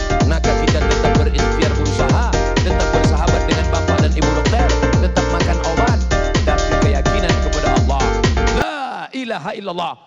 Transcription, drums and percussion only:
0.10 closed hi-hat medium
0.10 closed hi-hat soft
0.10 cabasa soft
0.20 kick loud
0.20 closed hi-hat medium
0.20 tambourine loud
0.20 cabasa soft
0.33 closed hi-hat soft
0.33 cabasa soft
0.44 open hi-hat loud
0.44 tambourine medium
0.44 cabasa medium
0.57 cabasa soft
0.67 kick loud
0.67 snare loud
0.67 closed hi-hat medium
0.67 tambourine medium
0.67 cabasa soft
0.81 cabasa soft
0.91 snare medium
0.91 open hi-hat loud
0.91 tambourine medium
0.91 cabasa medium
1.05 cabasa soft
1.15 kick loud
1.15 closed hi-hat medium
1.15 tambourine medium
1.15 cabasa soft
1.38 open hi-hat loud
1.38 tambourine medium
1.38 cabasa medium
1.52 closed hi-hat soft
1.52 cabasa soft
1.62 kick loud
1.62 snare loud
1.62 closed hi-hat medium
1.62 tambourine medium
1.62 cabasa soft
1.75 closed hi-hat medium
1.75 cabasa soft
1.86 open hi-hat loud
1.86 tambourine medium
1.86 cabasa medium
1.99 closed hi-hat medium
1.99 cabasa soft
2.09 kick loud
2.09 closed hi-hat medium
2.09 tambourine loud
2.09 cabasa soft
2.22 closed hi-hat soft
2.22 cabasa soft
2.33 open hi-hat loud
2.33 tambourine medium
2.33 cabasa medium
2.46 closed hi-hat soft
2.46 cabasa soft
2.56 kick loud
2.56 snare loud
2.56 closed hi-hat medium
2.56 tambourine medium
2.56 cabasa soft
2.70 cabasa soft
2.80 open hi-hat loud
2.80 tambourine medium
2.80 cabasa medium
2.93 snare soft
2.93 closed hi-hat soft
2.93 cabasa soft
3.04 kick loud
3.04 closed hi-hat medium
3.04 tambourine medium
3.04 cabasa soft
3.17 closed hi-hat soft
3.17 cabasa soft
3.27 kick medium
3.27 open hi-hat loud
3.27 tambourine medium
3.27 cabasa medium
3.41 closed hi-hat soft
3.41 cabasa soft
3.51 kick loud
3.51 snare loud
3.51 closed hi-hat medium
3.51 tambourine medium
3.51 cabasa soft
3.64 closed hi-hat medium
3.64 cabasa soft
3.75 open hi-hat loud
3.75 tambourine medium
3.75 cabasa medium
3.88 closed hi-hat medium
3.88 closed hi-hat soft
3.88 cabasa soft
3.98 kick loud
3.98 closed hi-hat medium
3.98 tambourine medium
3.98 cabasa soft
4.11 closed hi-hat soft
4.11 cabasa soft
4.22 open hi-hat loud
4.22 tambourine medium
4.22 cabasa medium
4.35 cabasa soft
4.45 kick loud
4.45 snare loud
4.45 closed hi-hat medium
4.45 tambourine medium
4.45 cabasa soft
4.59 cabasa soft
4.69 snare medium
4.69 open hi-hat loud
4.69 tambourine medium
4.69 cabasa medium
4.83 cabasa soft
4.93 kick loud
4.93 closed hi-hat medium
4.93 tambourine medium
4.93 cabasa soft
5.16 open hi-hat loud
5.16 tambourine medium
5.16 cabasa medium
5.30 closed hi-hat soft
5.30 cabasa soft
5.40 kick loud
5.40 snare loud
5.40 closed hi-hat medium
5.40 tambourine medium
5.40 cabasa soft
5.53 closed hi-hat medium
5.53 cabasa soft
5.64 open hi-hat loud
5.64 tambourine medium
5.64 cabasa medium
5.77 closed hi-hat medium
5.77 cabasa soft
5.87 kick loud
5.87 closed hi-hat medium
5.87 tambourine medium
5.87 cabasa soft
6.01 closed hi-hat soft
6.01 cabasa soft
6.11 open hi-hat loud
6.11 tambourine medium
6.11 cabasa medium
6.24 closed hi-hat soft
6.24 cabasa soft
6.34 kick loud
6.34 snare loud
6.34 closed hi-hat medium
6.34 tambourine medium
6.34 cabasa soft
6.48 cabasa soft
6.58 open hi-hat loud
6.58 tambourine medium
6.58 cabasa medium
6.71 snare soft
6.71 closed hi-hat soft
6.71 cabasa soft
6.82 kick loud
6.82 closed hi-hat medium
6.82 tambourine medium
6.82 cabasa soft
6.95 closed hi-hat soft
6.95 cabasa soft
7.06 kick medium
7.06 open hi-hat loud
7.06 tambourine medium
7.06 cabasa medium
7.19 closed hi-hat soft
7.19 cabasa soft
7.29 kick loud
7.29 snare loud
7.29 closed hi-hat medium
7.29 tambourine medium
7.29 cabasa soft
7.42 closed hi-hat medium
7.42 cabasa soft
7.53 open hi-hat loud
7.53 tambourine medium
7.53 cabasa medium
7.66 closed hi-hat soft
7.66 closed hi-hat medium
7.66 cabasa soft
7.76 kick loud
7.76 closed hi-hat medium
7.76 tambourine medium
7.76 cabasa soft
7.90 closed hi-hat soft
7.90 cabasa soft
8.00 open hi-hat loud
8.00 tambourine medium
8.00 cabasa medium
8.13 cabasa soft
8.24 kick loud
8.24 snare loud
8.24 closed hi-hat medium
8.24 tambourine medium
8.24 cabasa soft
8.37 cabasa soft
8.46 snare medium
8.46 open hi-hat loud
8.46 tambourine medium
8.46 cabasa medium

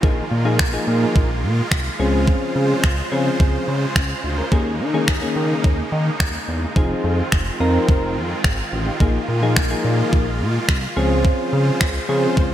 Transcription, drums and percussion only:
0.03 kick loud
0.59 finger snap loud
0.59 kick loud
1.16 kick loud
1.71 finger snap loud
1.71 kick loud
2.28 kick loud
2.84 finger snap loud
2.84 kick loud
3.40 kick loud
3.96 finger snap loud
3.96 kick loud
4.52 kick loud
5.08 finger snap loud
5.08 kick loud
5.64 kick loud
6.20 finger snap loud
6.20 kick loud
6.76 kick loud
7.32 finger snap loud
7.32 kick loud
7.89 kick loud
8.44 finger snap loud
8.44 kick loud
9.00 kick loud
9.56 finger snap loud
9.56 kick loud
10.13 kick loud
10.69 finger snap loud
10.69 kick loud
11.25 kick loud
11.81 finger snap loud
11.81 kick loud
12.37 kick loud

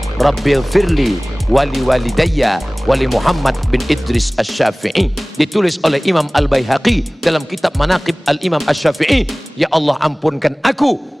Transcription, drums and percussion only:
0.03 closed hi-hat medium
0.20 closed hi-hat medium
0.37 snare loud
0.37 closed hi-hat medium
0.46 snare soft
0.46 snare medium
0.46 closed hi-hat soft
0.54 closed hi-hat medium
0.54 open hi-hat medium
0.63 snare medium
0.71 closed hi-hat medium
0.80 snare soft
0.80 closed hi-hat soft
0.89 kick loud
0.89 closed hi-hat medium
1.05 snare loud
1.05 closed hi-hat medium
1.23 closed hi-hat medium
1.40 kick loud
1.40 closed hi-hat medium
1.57 closed hi-hat medium
1.75 snare loud
1.75 closed hi-hat medium
1.83 closed hi-hat soft
1.92 closed hi-hat medium
2.00 closed hi-hat soft
2.08 closed hi-hat medium
2.17 closed hi-hat soft
2.26 kick loud
2.26 closed hi-hat medium
2.43 snare loud
2.43 closed hi-hat medium
2.60 closed hi-hat medium
2.77 closed hi-hat medium
2.94 snare medium
2.94 closed hi-hat medium
3.11 snare medium
3.11 snare loud
3.11 closed hi-hat medium
3.20 snare soft
3.20 snare medium
3.20 closed hi-hat soft
3.28 snare medium
3.28 closed hi-hat medium
3.32 snare medium
3.32 closed hi-hat medium
3.37 snare loud
3.37 closed hi-hat medium
3.45 closed hi-hat medium
3.54 snare soft
3.54 closed hi-hat soft
3.63 kick loud
3.63 closed hi-hat medium
3.80 snare loud
3.80 closed hi-hat medium
3.97 closed hi-hat medium
4.15 kick loud
4.15 closed hi-hat medium
4.32 closed hi-hat medium
4.49 snare loud
4.49 closed hi-hat medium
4.57 closed hi-hat soft
4.66 closed hi-hat medium
4.83 closed hi-hat medium
4.92 closed hi-hat soft
5.00 kick loud
5.00 closed hi-hat medium
5.17 snare loud
5.17 closed hi-hat medium
5.35 closed hi-hat medium
5.52 closed hi-hat medium
5.69 closed hi-hat medium
5.86 snare loud
5.86 closed hi-hat medium
5.95 snare soft
5.95 closed hi-hat soft
6.03 closed hi-hat medium
6.20 closed hi-hat medium
6.29 closed hi-hat soft
6.37 kick loud
6.37 closed hi-hat medium
6.55 snare loud
6.55 closed hi-hat medium
6.72 closed hi-hat medium
6.89 kick loud
6.89 closed hi-hat medium
7.06 closed hi-hat medium
7.23 snare loud
7.23 closed hi-hat medium
7.32 closed hi-hat soft
7.40 closed hi-hat medium
7.58 closed hi-hat medium
7.66 closed hi-hat soft
7.75 kick loud
7.75 closed hi-hat medium
7.92 snare loud
7.92 closed hi-hat medium
8.09 closed hi-hat medium
8.26 closed hi-hat medium
8.43 closed hi-hat medium
8.60 snare loud
8.60 closed hi-hat medium
8.69 snare soft
8.69 closed hi-hat soft
8.78 closed hi-hat medium
8.86 closed hi-hat soft
8.95 closed hi-hat medium
9.03 closed hi-hat soft
9.12 kick loud
9.12 closed hi-hat medium
9.29 snare loud
9.29 closed hi-hat loud
9.46 closed hi-hat medium

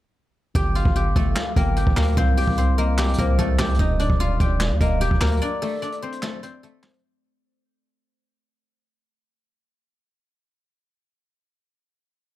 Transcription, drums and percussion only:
0.55 kick loud
0.55 closed hi-hat medium
0.75 closed hi-hat medium
0.85 kick loud
0.95 closed hi-hat medium
1.16 kick loud
1.16 closed hi-hat medium
1.36 snare loud
1.36 clap medium
1.56 kick loud
1.56 closed hi-hat medium
1.76 closed hi-hat medium
1.87 kick medium
1.97 snare loud
1.97 clap medium
2.02 closed hi-hat medium
2.07 closed hi-hat medium
2.12 closed hi-hat soft
2.17 kick loud
2.17 closed hi-hat medium
2.37 open hi-hat medium
2.48 kick loud
2.57 closed hi-hat medium
2.78 closed hi-hat medium
2.98 snare loud
2.98 clap medium
3.03 closed hi-hat medium
3.08 closed hi-hat medium
3.13 closed hi-hat medium
3.19 kick loud
3.19 closed hi-hat loud
3.39 kick medium
3.39 closed hi-hat medium
3.59 kick medium
3.59 snare loud
3.59 clap medium
3.64 closed hi-hat medium
3.69 closed hi-hat medium
3.74 closed hi-hat medium
3.79 kick loud
3.79 closed hi-hat medium
3.99 closed hi-hat medium
4.10 kick loud
4.20 closed hi-hat medium
4.40 kick loud
4.40 closed hi-hat medium
4.60 snare loud
4.60 clap medium
4.81 kick loud
4.81 closed hi-hat loud
5.01 closed hi-hat medium
5.11 kick loud
5.21 snare loud
5.21 clap medium
5.26 closed hi-hat medium
5.31 closed hi-hat medium
5.36 closed hi-hat soft
5.41 closed hi-hat medium
5.62 open hi-hat medium
5.82 closed hi-hat soft
5.92 closed hi-hat medium
6.02 closed hi-hat soft
6.12 closed hi-hat medium
6.22 snare loud
6.22 clap medium
6.43 closed hi-hat medium
6.63 closed hi-hat medium
6.83 snare loud
6.83 clap medium
6.88 closed hi-hat medium
6.93 closed hi-hat medium
6.99 closed hi-hat soft

